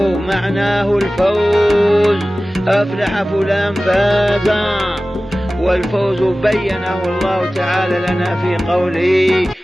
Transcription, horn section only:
Already playing: A#4 C#5
1.01 F4 A#4
1.18 F4 G#4
1.36 F4 A#4
1.53 F#4 A#4
1.88 C#4 G#4
3.77 A#4 D#5
3.95 G#4 C5
4.10 A#4 C#5
4.29 A#4 C#5
4.64 A4 C5
6.54 F4 A#4
6.72 F#4 A#4
7.05 G#4 C5
7.41 C5 D#5
7.58 G#4 C#5
7.93 G#4 C#5
8.27 F4 A#4
8.63 F4 G#4
9.31 F#4 A#4
9.49 F4 G#4

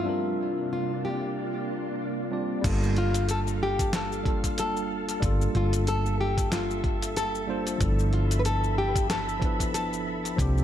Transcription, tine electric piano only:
0.03 G3 C4 D4
0.08 F4 A#4
2.31 G3 C4 D4 F4 D5
2.61 G3 A#3 D4
2.66 F4 A4
4.23 G3 A#3 D4
4.27 F4 A4
5.20 G3 A#3 D4
5.24 F4 A4
7.47 G3 A#3 D4 F4 C5
7.78 F3 B3 D4
7.82 E4 A4
9.40 F3 B3 D4
9.44 E4 B4
10.36 F3 A#3 C4
10.40 D4 G4

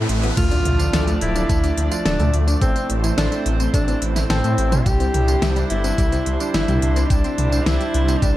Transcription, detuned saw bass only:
0.09 A1
0.37 D2
0.65 D2
0.93 D2
1.22 D1
1.49 D2
1.78 D2
2.05 D1
2.20 D2
2.34 D2
2.62 A1
2.90 A1
3.18 A1
3.46 A1
3.74 A1
4.02 A1
4.30 A1
4.44 A2
4.58 A1
4.86 C2
5.14 C2
5.42 C2
5.71 G1
5.98 C2
6.26 C2
6.54 G1
6.68 C2
6.82 C2
7.10 C2
7.38 C2
7.66 C2
7.94 C2
8.22 C2

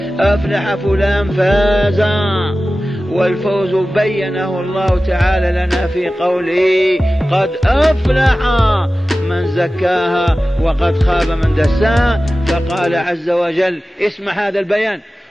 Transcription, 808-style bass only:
0.23 C#2
0.45 C#3
0.87 C#2
1.19 D2
1.29 C#3
1.50 F#1
1.83 F#2
2.77 C#3
2.93 F#2
4.88 C#2
5.09 B1
5.21 C#2
7.00 C#2
7.21 C#3
7.63 C#2
7.95 D2
8.05 C#3
8.26 F#1
8.59 F#2
9.53 C#3
9.69 F#2
10.28 F#1
10.38 F#1
10.59 F#1
10.80 F#2
11.01 F#1
11.33 E1
11.43 F#2
11.64 C#2
11.85 B1
11.97 C#2

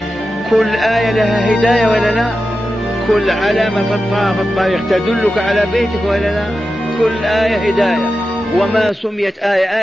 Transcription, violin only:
Already playing: F5
0.19 G5
0.43 A5
0.90 A#5
2.30 A5
2.78 G5
4.64 F#5
6.06 F5
6.53 D#5
7.48 A#5
8.42 A5

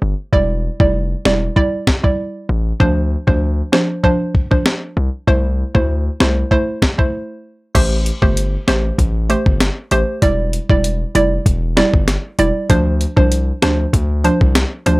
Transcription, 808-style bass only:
0.02 G1
0.33 E1
0.80 F1
1.25 E1
2.49 A1
2.80 D2
3.27 D2
4.97 C2
5.28 C2
5.75 D2
6.20 C2
7.75 A1
8.22 G1
8.68 A1
8.99 A1
9.46 G1
9.91 A1
10.22 E1
10.70 E1
11.15 F1
11.46 E1
11.94 G1
12.39 E1
12.70 D2
13.17 C2
13.63 D2
13.93 D2
14.41 C2
14.86 D2

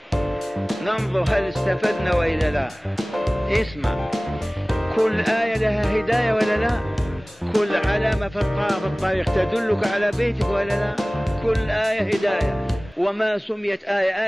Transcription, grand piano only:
0.12 D4 F4 A4 C5
1.27 D4 F4 A4 D5
1.55 D4 F4 A4 C5
1.83 D4 F4 A4 C5
3.13 D4 F4 A4 C5
3.83 D4 F4 A4 C5 A5
3.99 G5
4.12 F5
4.41 D5
4.69 D#4 G4 A#4 C5
5.83 D#4 G4 A#4 D#5
6.11 D#4 G4 A#4 C5
6.40 D#4 G4 A4 C5
6.47 A#4
7.70 D#4 G4 A#4 D5
8.40 D#4 G4 A#4 D5
9.26 D4 F4 A4 C5
10.40 D4 F4 A4 C5
10.70 D4 F4 A4 C5
10.98 D4 F4 A4 C5
12.28 D4 F4 A4 D5

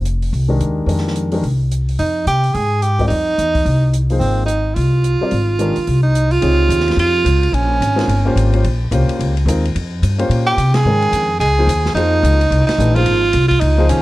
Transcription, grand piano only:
0.48 D#3 G#3 D4 G4 A#4
0.87 D#3 G#3 D4 G4 A#4
1.32 D#3 G#3 D4 G4 A#4
2.99 G3 C4 F4 A#4 D5
4.10 F3 A#3 D#4 G#4 C5
5.21 G3 C4 F4 A#4 D5
5.59 D#3 G#3 D4 G4 A#4
6.41 C3 D#4 G4 G#4 C#5
7.96 G#3 C4 D#4 F4 A#4
8.25 A#3 C#4 F4 G4 C5
8.52 A#3 C#4 F4 G4 C5
8.92 A#3 C#4 F4 G4 C5
9.47 G#3 C4 D#4 F4 A#4
10.18 A#3 C#4 F4 G4 C5
10.85 D#3 G#3 C#4 A#4 G5
11.58 F3 A#3 D#4 G#4 C5
11.96 F3 A#3 D#4 G#4 C5
12.78 E3 A3 D4 G4 B4
12.95 F3 A#3 D#4 G#4 C5
13.78 F3 A#3 D#4 G#4 C5

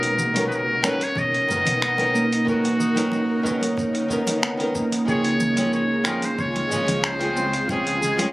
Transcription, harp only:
Already playing: D#4
0.84 C#4
1.81 B3
2.14 A#3
2.79 D#4
3.45 C#4
4.42 B3
4.75 A#3
5.07 G#4
6.05 F4
7.03 C#4
7.36 C4
8.01 G#4

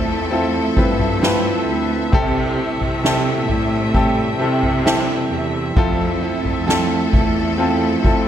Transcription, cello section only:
Already playing: E2
0.76 G2
1.66 D2
2.13 C3
2.79 C3
3.48 A2
4.39 C3
5.30 E2
5.76 F2
6.44 F2
7.13 E2
8.04 F2

